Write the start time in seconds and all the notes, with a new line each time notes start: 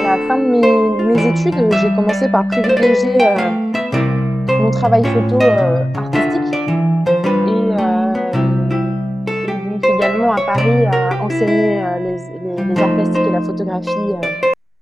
Already playing: D3 A3 C4 F4 A4
0.63 C5
0.99 F4
1.15 E3 D5
1.52 F3
1.71 G3 E5
2.09 D5
2.52 E5
2.64 D5
2.69 C5
2.77 D5
2.83 B4
3.20 G5
3.36 A3 F5
3.74 B3 E5
3.92 C3 G3 E4 A#4 D5
4.48 C3 C5
4.85 A#2
5.03 A2 C#4 F4 G4 C#5
5.40 D#5
5.58 C3
5.95 C#3
6.13 D3 D4 F4 A4 E5
6.53 D5
6.68 E3
7.06 F3 C5
7.24 G3 D4 F4 B4
7.78 A3
8.15 B3
8.33 C3 G3 E4 G4
8.71 E4 G4
9.27 A4
9.48 G4
9.83 C5
10.02 E5
10.37 C#5
10.55 C3 D5
10.93 A#4
11.11 G4
11.30 E4
11.48 E4
12.58 G3
12.76 F3 A3 D#4 C5
13.15 D#4 C5
13.87 C5
14.23 D5
14.43 C5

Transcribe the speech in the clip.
la fin de mes, mes études, j'ai commencé par privilégier mon travail photo euh, artistique. Et, euh, et, donc également à Paris à enseigner euh, les, les, arts plastiques et la photographie